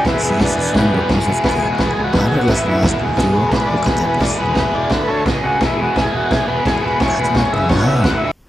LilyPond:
<<
  \new Staff \with { instrumentName = "Transistor combo organ" } { \time 4/4 \key e \mixolydian \tempo 4 = 172 <b e'>8 <b e'>8 <b d'>8 <b d'>8 <g b>4 r4 | \tuplet 3/2 { b'8 gis'8 fis'8 b'8 gis'8 fis'8 b'8 gis'8 fis'8 } <b e'>4 | r2 <ais' b'>8 d''8 b'8 <ais' b'>8 | d''8 b'8 <ais' b'>8 d''8 b'8 <a' cis''>8 r8 fis'8 |
e'8 fis'8 gis'8 fis'8 gis'8 b'8 gis'8 b'8 | cis''8 b'8 cis''8 e''8 cis''8 e''8 fis''8 e''8 | }
  \new Staff \with { instrumentName = "Overdriven electric guitar" } { \time 4/4 \key e \mixolydian <e gis b e' gis'>8 <e gis b e' gis'>8 <e gis b e' gis'>8 <e gis b e' gis'>8 <e gis b e' gis'>8 <e gis b e' gis'>8 <e gis b e' gis'>8 <e gis b e' gis'>8 | <e gis b e' gis'>8 <e gis b e' gis'>8 <e gis b e' gis'>8 <e gis b e' gis'>8 <b, fis b fis'>8 <b, fis b fis'>8 <a, e a e'>8 <a, e a e'>8 | <e gis b e' gis'>8 <e gis b e' gis'>8 <e gis b e' gis'>8 <e gis b e' gis'>8 <e gis b e' gis'>8 <e gis b e' gis'>8 <e gis b e' gis'>8 <e gis b e' gis'>8 | <e gis b e' gis'>8 <e gis b e' gis'>8 <e gis b e' gis'>8 <e gis b e' gis'>8 <d a d' a'>8 <d a d' a'>8 <cis gis cis' gis'>8 <cis gis cis' gis'>8 |
<e gis b e' gis'>8 <e gis b e' gis'>8 <e gis b e' gis'>8 <e gis b e' gis'>8 <e gis b e' gis'>8 <e gis b e' gis'>8 <e gis b e' gis'>8 <e gis b e' gis'>8 | <e gis b e' gis'>8 <e gis b e' gis'>8 <e gis b e' gis'>8 <e gis b e' gis'>8 <b, fis b fis'>8 <b, fis b fis'>8 <a, e a e'>8 <a, e a e'>8 | }
  \new Staff \with { instrumentName = "Picked electric bass" } { \clef bass \time 4/4 \key e \mixolydian e,,8 e,,8 e,,8 e,,8 b,,8 e,,8 e,,8 e,,8 | e,,8 e,,8 e,,8 cis,8 b,,8 b,,8 a,,8 d,8 | e,,8 e,,8 e,,8 e,,8 b,,8 e,,8 e,,8 e,,8 | e,,8 e,,8 e,,8 e,,8 d,8 d,8 cis,8 cis,8 |
e,,8 e,,8 e,,8 e,,8 b,,8 e,,8 e,,8 e,,8 | e,,8 e,,8 e,,8 cis,8 b,,8 b,,8 a,,8 d,8 | }
  \new DrumStaff \with { instrumentName = "Drums" } \drummode { \time 4/4 <cymc bd sn>4 <cymc bd sn>4 <cymc bd sn>4 <cymc bd sn>4 | <cymc bd sn>4 <cymc bd sn>4 <cymc bd sn>4 <cymc bd sn>4 | <cymc bd sn>4 <cymc bd sn>4 <cymc bd sn>4 <cymc bd sn>4 | <cymc bd sn>4 <cymc bd sn>4 <cymc bd sn>4 <cymc bd sn>4 |
<cymc bd sn>4 <cymc bd sn>4 <cymc bd sn>4 <cymc bd sn>4 | <cymc bd sn>4 <cymc bd sn>4 <cymc bd sn>4 <cymc bd sn>4 | }
>>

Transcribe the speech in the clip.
sigues haciendo cosas que van relacionadas contigo o que te apasionan. Date una palmada.